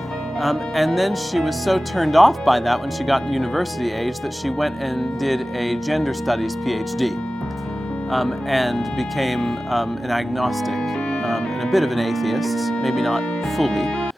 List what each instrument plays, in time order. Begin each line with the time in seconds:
Already playing: grand piano B1, cello D#3
0.04 grand piano F#2
0.10 cello D#3, violin A#4, grand piano D#5
0.21 grand piano A#3
0.34 cello D#3, grand piano B3 F5, violin A#4
0.54 grand piano D#4
0.59 cello D#3, violin A#4
0.71 grand piano A#4
0.85 cello D#3, violin A#4, grand piano B4 F#5
1.03 grand piano A#4
1.10 cello D#3, violin A#4
1.19 grand piano D#4
1.35 grand piano E2 E5, cello D#3, violin G#4
1.51 grand piano B2
1.59 cello D#3, violin G#4
1.68 grand piano G#3
1.84 cello D#3, grand piano B3, violin G#4
2.01 grand piano D#4
2.09 cello D#3, violin G#4
2.17 grand piano G#4
2.34 cello D#3, violin G#4, grand piano B4 C#5
2.53 grand piano G#4
2.61 cello D#3, violin G#4
2.69 grand piano D#4
2.86 grand piano E2 C#5, cello D#3, violin G#4
3.06 grand piano B2
3.13 cello D#3, violin G#4
3.22 grand piano G#3
3.38 cello D#3, grand piano B3 B4, violin G#4
3.56 grand piano D#4
3.65 cello D#3, violin G#4
3.74 grand piano G#4
3.91 cello D#3, violin G#4, grand piano B4
4.08 grand piano G#4
4.14 cello D#3, violin G#4
4.26 grand piano D#4
4.40 grand piano D#2, cello F#3, violin A#4
4.66 grand piano A#2
4.92 grand piano A#3
5.17 grand piano F#4
5.43 grand piano A#3
5.67 grand piano A#2
5.92 grand piano D#2
6.18 grand piano A#3
6.42 grand piano A#2
6.66 grand piano F#4
6.92 grand piano A#3
7.16 grand piano A#2
7.41 grand piano C#2
7.66 grand piano G#2
7.90 grand piano C#4
8.16 grand piano G#4
8.40 cello F3, grand piano C#4, violin G#4
8.65 grand piano G#2
8.91 grand piano C#2
9.17 grand piano C#4
9.43 grand piano G#2
9.68 grand piano G#4
9.94 cello A#3, grand piano C#4
10.19 grand piano G#2
10.43 grand piano G#2, cello B3, violin G#4
10.62 grand piano D#4
10.78 grand piano D#3
10.94 cello C#4, violin F4, grand piano G#4
11.13 grand piano D#5
11.20 cello A#3
11.29 grand piano D#4
11.45 grand piano D#3, cello B3, violin D#4
11.62 grand piano D#4
11.79 grand piano D#3
11.95 grand piano A#2, cello A#3, violin D4
12.11 grand piano A#3
12.28 grand piano D4
12.45 grand piano F4, violin A#4
12.61 grand piano A#4
12.78 grand piano D4
12.94 grand piano F3, cello D4
13.11 grand piano A#3
13.27 grand piano F3
13.43 grand piano C#2, cello D#4, violin G#4
13.59 grand piano G#3
13.76 grand piano D#4
13.93 grand piano F4, cello F4